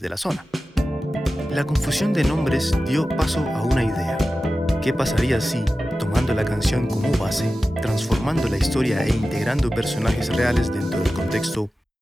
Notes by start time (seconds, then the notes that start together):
0.30 snare
0.54 snare
0.76 D2 D3 F3 A3 C4 D4 F4 A4 D5, kick, closed hi-hat, muted conga, low conga
1.02 D3, muted clean electric guitar stroke, muted conga
1.14 D3 C4 F4 A4 E5, high conga
1.25 D2, muted clean electric guitar stroke, kick, snare, closed hi-hat, muted conga
1.39 C4 F4 A4 D5, snare, high conga
1.49 D3 C4 F4 A4 D5, muted conga, low conga
1.63 muted clean electric guitar stroke
1.75 A1, muted clean electric guitar stroke, kick, closed hi-hat
1.88 C4 F4 A4 D5
1.99 D3 C4 F4 G4 A4 C5 D5, muted conga
2.13 muted clean electric guitar stroke
2.23 D2 E4 A4, muted clean electric guitar stroke, kick, snare, closed hi-hat, muted conga, high conga
2.38 C4 F4 A4 D5
2.47 E2 C3 G3 C4 D4 E4 G4 B4 E5, muted conga, low conga
2.55 E4
2.62 muted clean electric guitar stroke
2.73 E4 G4 B4 G5, kick, closed hi-hat, muted conga, low conga
2.97 E3, muted clean electric guitar stroke, muted conga
3.10 E3 E4 G4 B4 E5, high conga
3.21 E2, kick, snare, closed hi-hat
3.35 E4 G4 B4 E5, snare, high conga
3.46 E3 E4 G4 B4 E5 G5, low conga
3.60 muted clean electric guitar stroke
3.71 G1 E4 G4 B4 E5, kick, closed hi-hat, muted conga
3.84 muted clean electric guitar stroke
3.95 E3 D5 G5, muted clean electric guitar stroke, muted conga
4.08 E4 G4 B4 C5 E5
4.19 E2 B4 D5 E5, muted clean electric guitar stroke, kick, snare, closed hi-hat, muted conga, high conga
4.32 muted clean electric guitar stroke
4.43 E2 D3 G#3 D4 E4 G#4 A4 B4 E5, muted conga, low conga
4.52 B4
4.57 muted clean electric guitar stroke
4.69 D4 G#4 B4 E5, kick, closed hi-hat, muted conga, low conga
4.94 E3, muted clean electric guitar stroke
5.05 E3 D4 G#4 B4 E5, high conga
5.16 E2, muted clean electric guitar stroke, kick, snare, closed hi-hat, muted conga
5.30 D4 G#4 B4 E5, snare, high conga
5.40 E3 D4 G#4 B4 E5, muted conga, low conga
5.56 muted clean electric guitar stroke
5.67 B1, muted clean electric guitar stroke, kick, closed hi-hat
5.79 D4 G#4 B4 E5
5.91 E3 G#3 D4 E4 G#4 B4 E5, muted conga
6.04 muted clean electric guitar stroke
6.15 E2, muted clean electric guitar stroke, kick, snare, closed hi-hat, high conga
6.29 D4 G#4 B4 E5
6.39 G#1 D4 G#4 B4 E5, low conga
6.54 muted clean electric guitar stroke
6.63 A1 C3 G3 A3 C4 E4 G4 A4 C5 G5, kick, closed hi-hat, muted conga, low conga
6.90 A2, muted clean electric guitar stroke, open hi-hat
7.01 A2 E4 G4 C5 E5, high conga
7.13 A1, kick, snare, closed hi-hat, muted conga
7.26 E4 G4 C5 E5, snare, high conga
7.38 A2 E4 G4 C5 E5, open hi-hat, muted conga, low conga
7.51 muted clean electric guitar stroke
7.63 E2, muted clean electric guitar stroke, kick, closed hi-hat, muted conga
7.76 E4 G4 C5 E5
7.87 A2 E4 G4 C5 E5, open hi-hat, high conga
8.00 muted clean electric guitar stroke
8.11 A1, muted clean electric guitar stroke, kick, snare, closed hi-hat, muted conga, high conga
8.25 muted clean electric guitar stroke
8.36 C#2 E4 G4 C5 E5, open hi-hat, muted conga, low conga
8.49 muted clean electric guitar stroke
8.60 D2 F3 C4 D4 A4 C5 F5, kick, closed hi-hat, low conga
8.85 D3, muted clean electric guitar stroke, open hi-hat
8.99 D3 D4 A4 C5 G5, high conga
9.10 D2, muted clean electric guitar stroke, kick, snare, closed hi-hat
9.23 D4 A4 C5 F5, snare, high conga
9.32 D3 D4 A4 C5 F5, open hi-hat, muted conga, low conga
9.48 muted clean electric guitar stroke
9.59 A1, muted clean electric guitar stroke, kick, closed hi-hat
9.72 D4 A4 C5 F5
9.83 D3 D4 F4 A4 B4 C5 F5, open hi-hat, muted conga
9.96 muted clean electric guitar stroke
10.06 D2 E4 A4, muted clean electric guitar stroke, kick, snare, closed hi-hat, high conga
10.20 D4 A4 C5 F5
10.30 E2 G3 C4 E4 G4 A#4 B4 E5, open hi-hat, low conga
10.40 B4
10.44 muted clean electric guitar stroke
10.56 E4 G4 B4 G5, kick, closed hi-hat, low conga
10.80 E3, muted clean electric guitar stroke, open hi-hat, muted conga
10.93 E3 E4 G4 B4 E5, high conga
11.04 E2, kick, snare, closed hi-hat, muted conga
11.17 E4 G4 B4 E5, snare, high conga
11.28 E3 E4 G4 B4 E5, open hi-hat, muted conga, low conga
11.43 muted clean electric guitar stroke